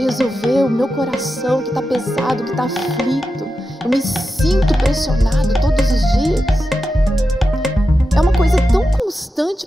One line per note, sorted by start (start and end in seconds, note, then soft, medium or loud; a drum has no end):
0.00 0.67 G#3 medium
0.00 0.67 G#4 medium
0.00 4.39 A#4 medium
0.00 0.67 C5 medium
0.00 4.39 G5 medium
0.09 0.15 D#3 medium
0.09 percussion blips soft
0.20 0.27 A#3 medium
0.20 cross-stick loud
0.32 0.42 G#3 medium
0.44 0.50 D#3 medium
0.44 0.87 G4 medium
0.44 percussion blips soft
0.55 0.61 G3 medium
0.67 0.78 D#3 medium
0.67 4.39 D#4 medium
0.78 0.85 A#3 loud
0.90 1.01 D#3 medium
0.90 1.33 A#4 loud
0.90 4.39 C#5 medium
1.02 1.08 F3 medium
1.13 1.20 G3 medium
1.13 cross-stick loud
1.25 1.35 D#3 loud
1.36 1.47 A#3 medium
1.36 1.61 C5 loud
1.48 1.54 D#3 medium
1.59 2.08 A#4 loud
1.71 1.78 D#3 medium
1.71 4.39 F5 medium
1.83 1.89 A#3 medium
1.95 2.05 G3 medium
1.95 percussion blips soft
2.06 2.13 D#3 medium
2.06 2.40 G#4 loud
2.18 2.24 F3 loud
2.18 cross-stick loud
2.30 2.41 D#3 medium
2.30 percussion blips soft
2.41 2.48 A#3 medium
2.41 2.54 G4 medium
2.53 2.64 D#3 medium
2.53 3.92 F4 loud
2.65 2.71 F3 medium
2.76 2.82 G3 medium
2.76 percussion blips medium
2.79 percussion blips soft
2.82 percussion blips soft
2.85 2.98 D#3 loud
2.85 percussion blips soft
2.91 percussion blips soft
2.94 percussion blips soft
2.97 cross-stick loud
2.97 percussion blips soft
3.00 3.10 A#3 medium
3.00 percussion blips soft
3.11 3.17 D#3 medium
3.23 percussion blips soft
3.35 3.41 D#3 medium
3.46 3.52 A#3 medium
3.58 3.68 G3 medium
3.69 3.80 D#3 medium
3.81 3.87 F3 medium
3.81 percussion blips soft
3.92 3.99 C#4 medium
3.92 cross-stick loud
4.04 4.10 G3 loud
4.16 4.22 F3 loud
4.16 percussion blips soft
4.39 5.03 F1 loud
4.39 4.50 D#3 medium
4.39 4.61 C5 loud
4.39 kick loud
4.39 closed hi-hat medium
4.51 4.57 G#3 loud
4.51 closed hi-hat medium
4.62 4.73 D#3 loud
4.62 5.11 D#5 loud
4.62 percussion blips soft
4.68 percussion blips soft
4.74 4.84 C4 medium
4.74 percussion blips soft
4.80 percussion blips soft
4.86 4.96 D#3 medium
4.86 kick loud
4.86 cross-stick loud
4.86 closed hi-hat medium
4.97 5.07 D#4 loud
4.97 closed hi-hat medium
5.09 5.57 D#1 medium
5.09 5.19 D#3 medium
5.09 5.34 C#5 medium
5.20 5.27 F4 medium
5.20 kick loud
5.20 closed hi-hat soft
5.32 5.43 D#3 medium
5.32 5.55 C5 loud
5.32 closed hi-hat medium
5.44 5.55 G#3 loud
5.44 closed hi-hat medium
5.55 5.71 G#1 medium
5.55 6.04 D#5 loud
5.55 percussion blips medium
5.67 kick loud
5.79 6.42 F1 medium
5.79 5.90 D#3 medium
5.79 cross-stick loud
5.79 closed hi-hat medium
5.90 6.01 C4 loud
5.90 closed hi-hat medium
6.02 6.13 D#3 medium
6.02 6.50 F5 loud
6.14 6.20 G#3 loud
6.14 kick loud
6.25 6.36 D#3 loud
6.25 closed hi-hat medium
6.37 6.47 C4 medium
6.37 closed hi-hat medium
6.48 6.59 D#3 medium
6.48 7.08 D#5 loud
6.48 kick loud
6.48 percussion blips medium
6.60 6.70 D#4 loud
6.72 6.82 D#3 medium
6.72 cross-stick loud
6.72 closed hi-hat medium
6.83 6.90 F4 medium
6.83 closed hi-hat medium
6.83 percussion blips soft
6.95 7.35 D#1 medium
6.95 7.06 D#3 medium
6.95 kick loud
7.07 7.18 G#3 loud
7.07 7.18 C#5 medium
7.07 closed hi-hat soft
7.18 7.43 C5 medium
7.18 closed hi-hat medium
7.30 closed hi-hat medium
7.41 7.52 D#3 medium
7.41 7.88 D#5 medium
7.41 kick loud
7.41 percussion blips medium
7.53 7.64 C4 loud
7.65 7.76 D#3 medium
7.65 cross-stick loud
7.65 closed hi-hat medium
7.76 7.82 G#3 loud
7.76 kick loud
7.88 8.03 C2 medium
7.88 7.99 D#3 loud
8.00 8.10 C4 medium
8.11 8.75 A#1 loud
8.11 8.21 F3 medium
8.11 8.33 C#5 loud
8.11 closed hi-hat medium
8.17 kick loud
8.23 8.33 F4 loud
8.23 closed hi-hat medium
8.34 8.45 F3 medium
8.34 8.83 F5 loud
8.34 percussion blips soft
8.46 8.52 G#4 medium
8.58 8.69 F3 medium
8.58 cross-stick loud
8.58 closed hi-hat medium
8.69 8.80 A#3 loud
8.69 kick loud
8.69 closed hi-hat medium
8.81 9.00 G#1 medium
8.81 9.00 D#5 loud
8.93 closed hi-hat soft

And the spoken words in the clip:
resolver o meu coração que está pesado, que está aflito. Eu me sinto pressionado todos os dias. É uma coisa tão constante